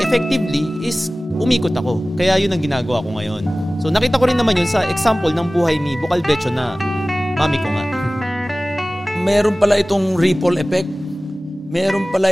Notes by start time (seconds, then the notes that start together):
0.04 E3 A3 D4 F4 E5
0.14 F#4
1.29 G2 E3 A3
1.34 D4 F#4
3.40 G2 E3 A3
3.45 D4 F#5
4.28 F#4
4.56 A4
4.83 G4
5.68 B4
6.24 A4
6.65 G4
6.78 G2 E3 A3 G4
6.83 D4 F#4
7.09 F#4
7.37 E4
7.65 D4
7.93 C4
8.21 B3
8.49 D4
8.78 F#4
9.07 A4
10.16 D#3 G3 C4
10.22 D4
11.90 B4